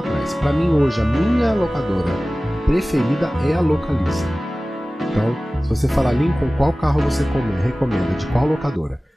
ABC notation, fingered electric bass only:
X:1
M:4/4
L:1/16
Q:"Swing 16ths" 1/4=82
K:Dlyd
V:1 name="Fingered electric bass" clef=bass
z2 D,, D,, z D,,3 A,,,4 z A,,, z2 | z2 E,, E,, z E,,2 z6 z C,,2- | C,, z C,, C,, z C,,3 G,,,4 z B,,, z2 |]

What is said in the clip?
atrás. Pra mim hoje a minha locadora preferida é a Localiza. Então, se você falar Lincoln, qual carro você come- recomenda, de qual locadora?